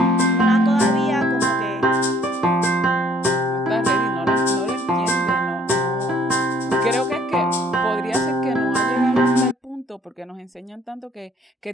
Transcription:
Already playing: kora C4 D5
0.00 kora F3, balafon C4
0.19 balafon C4, kora C5, shaker
0.39 balafon A3, kora C4
0.60 balafon A3
0.79 kora C3, balafon G3, shaker
1.21 kora E4
1.41 kora C4, shaker
1.83 kora C3 C4
1.93 shaker
2.03 shaker
2.23 kora D5, shaker
2.33 shaker
2.43 kora F3
2.63 kora C5, shaker
2.84 kora C4
3.24 kora C3, shaker
3.66 kora E4
3.85 kora C4, shaker
4.27 kora C3 C4
4.37 shaker
4.47 shaker
4.68 kora D5, shaker
4.77 shaker
4.88 kora F3
5.07 kora C5, shaker
5.28 kora C4
5.69 kora C3, shaker
6.00 shaker
6.09 kora E4
6.30 kora C4, shaker
6.41 shaker
6.50 shaker
6.60 shaker
6.71 kora C3 C4, shaker
6.81 shaker
6.92 shaker
7.02 shaker
7.12 kora D5
7.33 kora F3
7.53 shaker
7.73 kora C4
8.14 kora C3, shaker
8.55 kora E4
8.75 kora C4, shaker
8.96 balafon B3
9.15 kora C3 C4, balafon B3
9.26 shaker
9.36 balafon C4, shaker

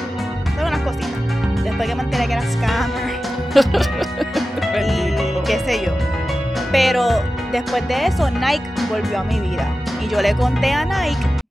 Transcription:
Already playing: tonewheel organ B3 F#4 A#4
0.05 muted clean electric guitar stroke
0.18 fingered electric bass G#2, clean electric guitar D#3 B3 D#4 F#4, closed hi-hat
0.33 fingered electric bass F#1
0.46 fingered electric bass D#2, clean electric guitar A#3 C#4 G4, tonewheel organ C#4 G4 A#4, kick, closed hi-hat
0.62 muted clean electric guitar stroke
0.73 clean electric guitar A#3 C#4 G4, kick, closed hi-hat
0.89 muted clean electric guitar stroke
1.01 snare, closed hi-hat
1.16 fingered electric bass A#1, muted clean electric guitar stroke
1.29 clean electric guitar A#3 C#4 G4, closed hi-hat
1.44 fingered electric bass G2, muted clean electric guitar stroke, kick
1.56 muted clean electric guitar stroke, kick, closed hi-hat
1.72 clean electric guitar A#3 C#4 G4
1.85 fingered electric bass D#2, muted clean electric guitar stroke, closed hi-hat
2.01 fingered electric bass C#2
2.12 fingered electric bass C#2, clean electric guitar A#3 C#4 G4, snare, closed hi-hat
2.27 muted clean electric guitar stroke
2.40 fingered electric bass A#1, clean electric guitar A#3 C#4 G4, open hi-hat
2.56 muted clean electric guitar stroke
2.67 fingered electric bass G#1, clean electric guitar F#3 B3 D#4 G#4, tonewheel organ B3 F#4 B4, lead electric guitar B4, horn section F#5 G#5, kick, crash
2.83 muted clean electric guitar stroke
2.95 clean electric guitar F#3 B3 D#4 G#4, closed hi-hat
3.11 muted clean electric guitar stroke
3.22 snare, closed hi-hat
3.38 fingered electric bass D#2, muted clean electric guitar stroke
3.50 clean electric guitar F#3 B3 D#4 G#4, snare, closed hi-hat
3.66 fingered electric bass F#2, kick
3.78 lead electric guitar D#5, muted clean electric guitar stroke, kick, closed hi-hat
3.92 clean electric guitar F#3 B3 D#4 G#4
4.06 muted clean electric guitar stroke, closed hi-hat
4.33 clean electric guitar F#3 B3 D#4 G#4, snare, closed hi-hat
4.48 muted clean electric guitar stroke
4.61 fingered electric bass G#2, clean electric guitar F#3 B3 D#4 G#4, lead electric guitar E5, closed hi-hat
4.76 fingered electric bass F#1, muted clean electric guitar stroke
4.89 fingered electric bass C#2, clean electric guitar B3 E4 G#4, tonewheel organ D#4 E4 B4, horn section C#5 G#5 B5, kick, closed hi-hat
5.04 muted clean electric guitar stroke
5.16 clean electric guitar B3 E4 G#4, lead electric guitar C#5, closed hi-hat
5.32 muted clean electric guitar stroke
5.44 lead electric guitar C#5, snare, closed hi-hat
5.59 fingered electric bass G#1, muted clean electric guitar stroke
5.72 clean electric guitar B3 E4 G#4, lead electric guitar C#5, closed hi-hat
5.86 fingered electric bass E2, muted clean electric guitar stroke, kick
6.00 lead electric guitar B4, muted clean electric guitar stroke, kick, closed hi-hat
6.14 clean electric guitar B3 E4 G#4
6.27 fingered electric bass C#2, lead electric guitar C#5, muted clean electric guitar stroke, closed hi-hat
6.42 fingered electric bass B1
6.55 clean electric guitar B3 E4 G#4, lead electric guitar B4, snare, closed hi-hat
6.70 fingered electric bass F#2, muted clean electric guitar stroke
6.82 clean electric guitar B3 E4 G#4, lead electric guitar B4, closed hi-hat
6.97 muted clean electric guitar stroke
7.09 fingered electric bass G#1, clean electric guitar F#3 B3 D#4 G#4, tonewheel organ B3 F#4 A#4, horn section F#5 G#5, kick, closed hi-hat
7.37 clean electric guitar F#3 B3 D#4 G#4, closed hi-hat
7.53 muted clean electric guitar stroke
7.66 snare, closed hi-hat
7.80 fingered electric bass D#2, muted clean electric guitar stroke
7.93 clean electric guitar F#3 B3 D#4 G#4, closed hi-hat
8.08 fingered electric bass F#2, muted clean electric guitar stroke, kick
8.21 muted clean electric guitar stroke, kick, closed hi-hat
8.35 clean electric guitar F#3 B3 D#4 G#4
8.49 muted clean electric guitar stroke, closed hi-hat
8.76 clean electric guitar F#3 B3 D#4 G#4, snare, closed hi-hat
8.91 muted clean electric guitar stroke
9.03 fingered electric bass G#2, clean electric guitar F#3 B3 D#4 G#4, closed hi-hat
9.18 fingered electric bass F#1, muted clean electric guitar stroke
9.31 fingered electric bass D#2, horn section A#5, kick, closed hi-hat
9.45 muted clean electric guitar stroke
9.58 clean electric guitar F#3 B3 D#4 G#4, kick, closed hi-hat
9.73 muted clean electric guitar stroke
9.85 snare, closed hi-hat
10.00 fingered electric bass D#2, muted clean electric guitar stroke
10.13 clean electric guitar F#3 B3 D#4 G#4, closed hi-hat
10.27 fingered electric bass B1, muted clean electric guitar stroke, kick
10.41 muted clean electric guitar stroke, kick, closed hi-hat
10.56 clean electric guitar F#3 B3 D#4 G#4
10.68 fingered electric bass G#1, muted clean electric guitar stroke, closed hi-hat
10.83 fingered electric bass F#1
10.96 clean electric guitar F#3 B3 D#4 G#4, kick
11.10 fingered electric bass C#2, muted clean electric guitar stroke, snare
11.23 clean electric guitar F#3 B3 D#4 G#4, kick

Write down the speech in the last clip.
no, son unas cositas. Después que me enteré que era scammer y, que- y qué sé yo. Pero después de eso, Nike volvió a mi vida. Y yo le conté a Nike